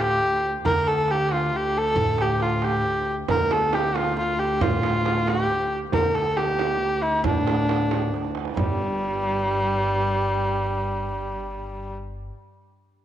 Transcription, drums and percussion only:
0.21 tombak ka soft
0.65 tombak dum medium
0.87 tombak tek medium
1.08 tombak tek medium
1.29 tombak tek medium
1.52 tombak ka soft
1.96 tombak dum medium
2.18 tombak tek medium
2.40 tombak tek medium
2.62 tombak tek medium
2.85 tombak ka soft
3.28 frame drum medium
3.28 tombak dum medium
3.51 frame drum medium
3.73 tombak tek medium
3.73 frame drum medium
3.96 tombak tek medium
3.96 frame drum medium
4.18 tombak ka soft
4.61 tombak dum medium
4.61 frame drum medium
4.83 tombak tek medium
4.83 frame drum medium
5.05 tombak tek medium
5.05 frame drum medium
5.27 tombak tek medium
5.27 frame drum medium
5.49 tombak ka soft
5.92 tombak dum medium
5.92 frame drum medium
6.15 tombak tek medium
6.37 tombak tek medium
6.37 frame drum medium
6.58 tombak tek medium
6.58 frame drum medium
6.81 tombak ka soft
7.25 tombak dum medium
7.25 frame drum medium
7.47 tombak tek medium
7.47 frame drum medium
7.69 tombak tek medium
7.69 frame drum medium
7.91 tombak tek medium
7.91 frame drum medium
8.14 tombak tek medium
8.24 tombak ka medium
8.35 tombak tek medium
8.45 tombak ka medium
8.57 tombak dum medium
8.57 frame drum medium

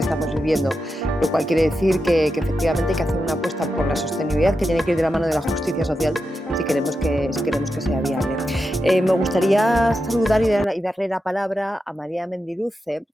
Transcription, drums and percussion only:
0.03 kick loud
0.03 shaker medium
0.22 shaker soft
0.37 kick medium
0.56 shaker medium
0.71 cross-stick loud
0.71 shaker medium
0.90 shaker soft
1.23 high conga medium
1.23 shaker medium
1.40 shaker soft
1.58 shaker soft
1.73 kick medium
1.91 low conga medium
1.91 shaker medium
2.07 cross-stick loud
2.07 shaker medium
2.26 shaker soft
2.60 shaker medium
2.75 kick loud
2.75 shaker medium
2.93 low conga medium
2.93 shaker soft
3.09 kick loud
3.28 shaker medium
3.44 cross-stick loud
3.44 shaker medium
3.62 high conga medium
3.62 shaker soft
3.96 high conga medium
3.96 shaker medium
4.12 shaker medium
4.30 shaker soft
4.45 kick medium
4.45 low conga medium
4.64 shaker medium
4.79 cross-stick loud
4.79 shaker medium
4.97 kick medium
4.97 shaker soft
5.32 shaker medium
5.48 kick loud
5.48 shaker medium
5.67 shaker soft
5.82 kick loud
6.01 shaker medium
6.16 cross-stick loud
6.16 shaker medium
6.35 shaker soft
6.69 high conga medium
6.69 shaker medium
6.86 shaker medium
7.04 shaker soft
7.18 kick medium
7.36 low conga medium
7.36 shaker medium
7.53 cross-stick loud
7.53 shaker medium
7.72 shaker soft
8.06 shaker medium
8.20 kick loud
8.20 shaker medium
8.38 low conga medium
8.38 shaker soft
8.55 kick loud
8.74 shaker medium
8.89 cross-stick medium
8.89 shaker medium
9.07 high conga medium
9.07 shaker soft
9.41 high conga medium
9.41 shaker medium
9.58 shaker medium
9.76 shaker soft
9.90 kick medium
9.90 low conga medium
10.10 shaker medium
10.26 cross-stick medium
10.26 shaker medium
10.43 kick medium
10.43 shaker soft

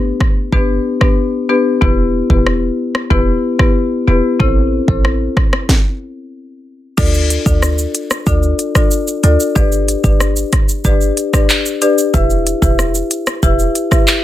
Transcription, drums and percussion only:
0.21 kick medium
0.21 cross-stick medium
0.52 kick medium
1.01 kick medium
1.01 cross-stick medium
1.82 kick loud
2.30 kick loud
2.47 cross-stick medium
2.95 cross-stick medium
3.11 kick medium
3.59 kick medium
3.59 cross-stick medium
4.40 kick loud
4.88 kick medium
5.05 cross-stick medium
5.37 kick medium
5.37 cross-stick medium
5.53 cross-stick loud
5.69 kick loud
5.69 snare medium
6.98 kick loud
6.98 crash loud
6.98 shaker medium
7.14 shaker medium
7.30 closed hi-hat medium
7.30 shaker soft
7.46 kick loud
7.46 shaker medium
7.62 cross-stick medium
7.62 shaker medium
7.78 shaker medium
7.95 closed hi-hat medium
7.95 shaker medium
8.11 cross-stick medium
8.11 shaker medium
8.27 kick loud
8.27 shaker medium
8.43 shaker soft
8.59 closed hi-hat medium
8.59 shaker soft
8.75 kick medium
8.75 cross-stick medium
8.75 shaker medium
8.91 shaker medium
9.07 shaker medium
9.24 closed hi-hat medium
9.24 shaker medium
9.40 shaker medium
9.56 kick loud
9.56 shaker medium
9.72 shaker medium
9.88 closed hi-hat medium
9.88 shaker medium
10.04 kick loud
10.04 shaker medium
10.20 cross-stick medium
10.20 shaker medium
10.36 shaker medium
10.53 kick loud
10.53 cross-stick medium
10.53 closed hi-hat medium
10.53 shaker medium
10.69 shaker medium
10.85 kick medium
10.85 shaker medium
11.01 shaker soft
11.17 closed hi-hat medium
11.17 shaker soft
11.34 kick medium
11.34 cross-stick medium
11.34 shaker medium
11.49 clap loud
11.49 shaker medium
11.66 shaker medium
11.82 closed hi-hat medium
11.82 shaker soft
11.98 shaker medium
12.14 kick loud
12.14 shaker medium
12.30 shaker medium
12.47 closed hi-hat medium
12.47 shaker medium
12.62 kick medium
12.62 shaker medium
12.79 cross-stick medium
12.79 shaker medium
12.95 shaker medium
13.11 closed hi-hat medium
13.11 shaker medium
13.27 cross-stick loud
13.27 shaker medium
13.43 kick loud
13.43 shaker medium
13.59 shaker soft
13.75 closed hi-hat medium
13.75 shaker soft
13.92 kick medium
13.92 cross-stick medium
13.92 shaker medium
14.07 clap medium
14.07 shaker medium

